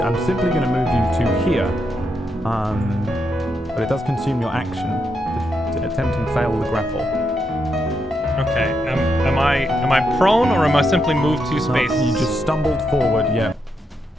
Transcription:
0.02 0.14 F#4 medium
0.02 0.14 A#4 medium
0.14 0.45 B2 medium
0.14 0.36 F#4 medium
0.14 0.37 B4 medium
0.38 0.50 B4 medium
0.38 0.50 D#5 loud
0.50 0.70 F#3 medium
0.50 0.70 B3 medium
0.50 0.70 D#4 medium
0.50 0.73 D#5 medium
0.50 0.72 F#5 loud
0.74 0.86 D#5 medium
0.74 0.87 F#5 medium
0.86 1.17 E2 medium
0.86 1.06 G#3 soft
0.86 1.06 B3 soft
0.86 1.07 D#4 medium
0.86 1.08 E5 medium
0.86 1.10 G#5 loud
1.10 1.23 C#5 medium
1.10 1.23 E5 medium
1.25 1.55 F#2 medium
1.25 1.45 G#3 medium
1.25 1.45 A#3 medium
1.25 1.45 E4 medium
1.25 1.47 B4 medium
1.25 1.48 D#5 loud
1.48 1.61 A#4 soft
1.48 1.61 C#5 medium
1.62 1.91 B1 medium
1.62 1.91 B2 medium
1.62 2.68 F#4 medium
1.62 2.72 B4 medium
1.97 2.26 F#1 medium
1.97 2.26 F#2 medium
2.34 2.54 F#3 soft
2.34 2.54 B3 soft
2.34 2.54 D#4 soft
2.70 3.00 B1 medium
2.70 3.00 B2 medium
3.07 3.39 E2 medium
3.07 3.31 C#5 medium
3.32 3.68 B4 medium
3.45 3.65 G#3 soft
3.45 3.65 B3 soft
3.45 3.65 E4 soft
3.69 3.81 E5 medium
3.81 4.12 B2 medium
3.81 4.05 F#5 medium
4.06 4.42 G#5 medium
4.16 4.37 G#3 soft
4.16 4.37 B3 soft
4.16 4.38 E4 medium
4.42 4.78 A5 medium
4.53 4.85 F#2 medium
4.77 5.14 F#5 medium
4.90 5.10 A3 soft
4.90 5.10 B3 soft
4.90 5.10 D#4 soft
5.15 5.51 G#5 medium
5.26 5.58 E2 medium
5.52 6.01 E5 medium
5.66 5.86 G#3 soft
5.66 5.86 B3 soft
5.66 5.86 E4 medium
6.02 6.33 C#2 medium
6.02 6.26 B4 medium
6.26 6.63 G#4 medium
6.38 6.58 G#3 medium
6.38 6.58 B3 soft
6.38 6.59 E4 medium
6.62 6.75 C#5 medium
6.74 7.06 G#2 medium
6.74 6.99 D#5 loud
6.99 7.36 E5 loud
7.12 7.32 G#3 soft
7.12 7.32 B3 medium
7.12 7.33 E4 medium
7.37 7.73 F#5 medium
7.49 7.80 D#2 medium
7.73 8.10 D#5 loud
7.85 8.06 G#3 soft
7.85 8.06 C4 medium
7.85 8.06 F#4 medium
8.11 8.47 E5 medium
8.24 8.54 C#2 medium
8.47 8.95 C#5 loud
8.59 8.79 E3 medium
8.59 8.79 G#3 medium
8.59 8.80 E4 medium
8.95 9.26 E2 loud
8.95 9.20 C#5 loud
9.20 9.56 B4 loud
9.32 9.52 E3 medium
9.32 9.52 G#3 medium
9.32 9.53 E4 medium
9.55 9.69 E5 medium
9.69 10.00 B2 medium
9.69 9.93 F#5 loud
9.93 10.30 G#5 loud
10.07 10.27 D#3 medium
10.07 10.27 B3 medium
10.07 10.27 F#4 medium
10.30 10.43 A#5 loud
10.42 10.74 F#2 loud
10.42 10.67 F#5 loud
10.68 11.04 E5 loud
10.80 11.00 C#3 medium
10.80 11.00 A#3 medium
10.80 11.01 G4 medium
11.04 11.17 A#5 loud
11.17 11.48 B2 medium
11.17 11.41 B5 loud
11.40 11.77 C#6 loud
11.53 11.73 D#3 medium
11.53 11.74 F#3 medium
11.53 11.74 F#4 medium
11.77 11.90 D#6 loud
11.88 12.20 G#2 loud
11.88 12.14 D#5 loud
12.15 12.51 C5 loud
12.27 12.47 D#3 soft
12.27 12.48 G#3 medium
12.27 12.48 F#4 medium
12.51 12.64 D#5 medium
12.64 12.95 C#2 medium
12.64 12.88 E5 loud
12.88 13.01 F#5 medium
13.00 13.21 C#3 medium
13.00 13.21 G#3 medium
13.00 13.21 E4 medium
13.00 13.25 E5 loud
13.24 13.37 D#5 medium
13.38 13.52 F#2 medium
13.38 13.52 C#5 medium

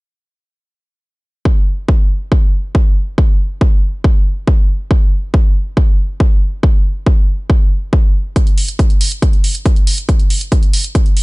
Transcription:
1.45 kick loud
1.89 kick loud
2.32 kick loud
2.75 kick loud
3.18 kick loud
3.61 kick loud
4.04 kick loud
4.48 kick loud
4.91 kick loud
5.34 kick loud
5.77 kick loud
6.20 kick loud
6.63 kick loud
7.06 kick loud
7.50 kick loud
7.93 kick loud
8.36 kick loud
8.36 closed hi-hat soft
8.47 closed hi-hat soft
8.58 open hi-hat loud
8.68 closed hi-hat soft
8.79 kick loud
8.79 closed hi-hat soft
8.90 closed hi-hat soft
9.01 open hi-hat loud
9.12 closed hi-hat soft
9.22 kick loud
9.22 closed hi-hat soft
9.33 closed hi-hat soft
9.44 open hi-hat loud
9.55 closed hi-hat soft
9.66 kick loud
9.66 closed hi-hat soft
9.76 closed hi-hat soft
9.87 open hi-hat medium
9.98 closed hi-hat soft
10.09 kick loud
10.09 closed hi-hat medium
10.20 closed hi-hat soft
10.30 open hi-hat loud
10.41 closed hi-hat soft
10.52 kick loud
10.52 closed hi-hat soft
10.63 closed hi-hat soft
10.73 open hi-hat loud
10.84 closed hi-hat soft
10.95 kick loud
10.95 closed hi-hat soft
11.06 closed hi-hat soft
11.17 open hi-hat medium

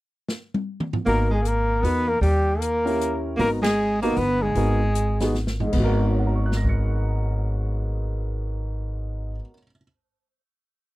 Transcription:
0.28 snare medium
0.54 high tom medium
0.80 mid tom medium
0.93 floor tom medium
1.05 1.80 G#1 medium
1.05 1.29 A#3 medium
1.05 1.28 B3 soft
1.05 1.29 D#4 soft
1.05 1.29 F#4 soft
1.05 1.30 A#4 medium
1.05 1.29 A#4 soft
1.05 open hi-hat soft
1.30 1.44 G#3 medium
1.30 1.49 G#4 medium
1.42 1.83 A#3 medium
1.42 closed hi-hat soft
1.47 1.86 A#4 medium
1.81 2.20 E2 medium
1.81 2.09 B3 medium
1.81 2.06 B3 soft
1.81 2.06 D#4 soft
1.81 2.06 F#4 soft
1.81 2.07 A#4 soft
1.81 2.10 B4 medium
1.81 open hi-hat soft
2.07 2.21 A#3 medium
2.07 2.22 A#4 loud
2.21 3.35 D#2 medium
2.21 2.60 G3 medium
2.21 2.63 G4 medium
2.21 open hi-hat soft
2.59 3.24 A#3 medium
2.59 3.25 A#4 medium
2.59 closed hi-hat soft
2.85 3.36 C#4 medium
2.85 3.37 E4 soft
2.85 3.36 G4 soft
2.85 3.36 A#4 medium
2.85 open hi-hat soft
3.01 closed hi-hat soft
3.37 4.13 G#1 medium
3.37 3.48 A#3 medium
3.37 3.62 B3 soft
3.37 3.62 D#4 soft
3.37 3.62 F#4 soft
3.37 3.50 A#4 medium
3.37 3.62 A#4 medium
3.37 open hi-hat soft
3.62 3.99 G#3 medium
3.62 4.00 G#4 medium
3.62 snare medium
3.62 ride medium
4.02 4.18 A#3 medium
4.02 4.16 B3 medium
4.02 4.16 D#4 medium
4.02 4.16 F#4 medium
4.02 4.20 A#4 medium
4.02 4.17 A#4 medium
4.02 open hi-hat soft
4.17 4.54 G1 medium
4.17 4.43 B3 medium
4.17 4.44 B4 medium
4.17 open hi-hat soft
4.42 5.34 G#3 medium
4.42 5.35 G#4 medium
4.55 5.69 G#1 medium
4.55 4.79 B3 soft
4.55 4.79 D#4 soft
4.55 4.79 F#4 medium
4.55 4.79 A#4 medium
4.55 open hi-hat soft
4.95 closed hi-hat soft
5.20 5.33 B3 medium
5.20 5.34 D#4 medium
5.20 5.34 F#4 medium
5.20 5.34 G#4 medium
5.20 snare medium
5.20 open hi-hat soft
5.35 snare soft
5.47 snare medium
5.60 9.30 G#2 medium
5.60 floor tom medium
5.66 9.36 G#3 medium
5.72 9.39 G#1 medium
5.72 9.41 B3 medium
5.72 kick soft
5.72 crash medium
5.79 9.48 F#4 medium
5.84 9.53 A#4 medium
6.11 9.54 C#5 soft
6.19 9.58 F#5 soft
6.27 9.61 A#5 soft
6.35 9.66 C#6 soft
6.46 9.71 F#6 soft
6.52 snare soft
6.57 9.76 A#6 soft
6.65 kick medium
6.69 9.82 C#7 soft

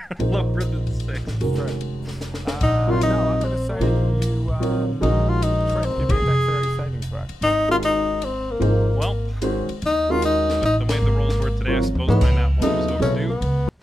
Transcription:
0.19 1.23 A#1 medium
0.19 1.32 F3 soft
0.19 1.32 A#3 soft
0.19 1.32 D#4 soft
0.19 1.32 G#4 soft
0.19 1.33 C5 medium
0.19 ride soft
0.60 hi-hat pedal soft
0.60 ride soft
0.87 kick soft
0.87 ride soft
1.00 ride soft
1.14 snare soft
1.27 1.39 A1 medium
1.27 snare soft
1.40 2.57 F1 medium
1.40 2.53 D#3 soft
1.40 2.53 G#3 soft
1.40 2.53 C#4 soft
1.40 2.53 F#4 soft
1.40 2.53 A#4 soft
1.40 ride soft
1.55 snare soft
1.67 snare soft
1.67 ride soft
1.81 ride medium
2.08 snare soft
2.21 snare soft
2.21 hi-hat pedal soft
2.34 snare soft
2.47 snare medium
2.61 3.77 A#1 medium
2.61 2.92 D#4 medium
2.61 kick medium
2.61 ride medium
2.87 3.39 C3 medium
2.87 3.38 F#3 medium
2.87 3.38 F4 medium
2.87 3.02 F4 medium
2.87 3.39 A#4 medium
2.87 3.39 C#5 medium
3.01 3.46 D#4 medium
3.01 hi-hat pedal medium
3.01 ride medium
3.41 3.69 C4 medium
3.41 ride medium
3.70 4.45 A#3 medium
3.79 4.96 A#1 medium
3.79 4.05 F3 medium
3.79 4.05 A#3 soft
3.79 4.05 D#4 medium
3.79 4.05 G#4 medium
3.79 4.05 C5 medium
3.79 ride medium
4.22 hi-hat pedal medium
4.22 ride medium
4.48 kick soft
4.60 4.85 F#3 medium
4.60 4.85 C4 soft
4.60 4.85 F4 medium
4.60 4.85 A#4 medium
4.60 4.85 C#5 medium
4.60 ride medium
5.00 5.91 A#1 medium
5.00 6.13 D#3 medium
5.00 6.13 G#3 medium
5.00 6.13 C#4 medium
5.00 5.31 D#4 medium
5.00 6.13 F#4 medium
5.00 6.13 A#4 medium
5.00 ride medium
5.29 5.45 F4 medium
5.42 5.87 D#4 medium
5.42 hi-hat pedal medium
5.42 ride medium
5.69 ride soft
5.83 6.13 C4 medium
5.83 ride medium
5.96 6.08 C2 medium
6.09 6.21 A1 medium
6.09 6.90 G#4 loud
6.09 kick medium
6.09 ride medium
6.22 7.24 F1 medium
6.63 ride medium
7.02 hi-hat pedal soft
7.02 ride medium
7.29 muted upright bass stroke soft
7.29 ride soft
7.41 8.57 G#1 medium
7.41 7.67 D#4 loud
7.41 ride medium
7.68 8.19 D#3 medium
7.68 8.19 G#3 soft
7.68 8.19 C#4 soft
7.68 7.77 F4 medium
7.68 8.19 F#4 soft
7.68 8.20 A#4 medium
7.83 8.26 D#4 medium
7.83 hi-hat pedal medium
7.83 ride medium
8.22 8.53 C4 medium
8.22 ride medium
8.51 9.30 A#3 medium
8.60 9.64 G#1 medium
8.60 8.85 F3 medium
8.60 8.85 A#3 medium
8.60 8.85 D#4 medium
8.60 8.85 G#4 medium
8.60 8.85 C5 medium
8.60 ride soft
9.02 hi-hat pedal medium
9.02 ride medium
9.41 9.66 D#3 medium
9.41 9.65 G#3 medium
9.41 9.66 C#4 medium
9.41 9.66 F#4 medium
9.41 9.66 C5 medium
9.41 hi-hat pedal medium
9.41 ride medium
9.69 muted upright bass stroke soft
9.69 ride soft
9.82 10.58 D#2 medium
9.82 10.13 D#4 loud
9.82 ride soft
10.09 10.59 D#3 medium
10.09 10.59 G#3 medium
10.09 10.60 C#4 medium
10.09 10.23 F4 medium
10.09 10.60 F#4 medium
10.09 10.60 A#4 medium
10.22 10.61 D#4 loud
10.22 hi-hat pedal medium
10.22 ride medium
10.50 snare soft
10.50 ride soft
10.62 10.99 A1 medium
10.62 10.77 D#4 medium
10.62 ride soft
10.89 11.65 A#3 medium
10.89 snare medium
10.89 ride medium
11.02 11.91 G#1 medium
11.29 snare soft
11.42 ride soft
11.68 11.80 F#3 medium
11.68 11.80 C4 medium
11.68 11.81 F4 medium
11.68 11.80 A#4 medium
11.68 11.80 C#5 medium
11.83 hi-hat pedal soft
11.83 mid tom soft
11.94 12.07 D#2 medium
11.94 mid tom soft
12.07 12.20 G#2 medium
12.07 12.20 E3 medium
12.07 12.20 A3 medium
12.07 12.46 B3 medium
12.07 12.20 D#4 medium
12.07 12.20 G#4 medium
12.07 12.20 C#5 medium
12.07 mid tom medium
12.21 12.59 C#2 medium
12.21 kick medium
12.21 crash medium
12.60 12.99 D#2 medium
12.60 12.85 C#3 medium
12.60 12.85 F#3 medium
12.60 12.86 B3 medium
12.60 12.99 D#4 medium
12.60 12.86 E4 medium
12.60 12.86 A4 medium
12.60 hi-hat pedal medium
12.60 ride medium
12.88 ride soft
13.00 13.39 B1 medium
13.00 13.25 C#3 medium
13.00 13.25 F#3 medium
13.00 13.25 B3 medium
13.00 13.14 C#4 medium
13.00 13.25 E4 medium
13.00 13.25 A4 medium
13.00 ride soft
13.30 13.69 B3 medium
13.41 13.69 C#2 medium
13.41 ride medium

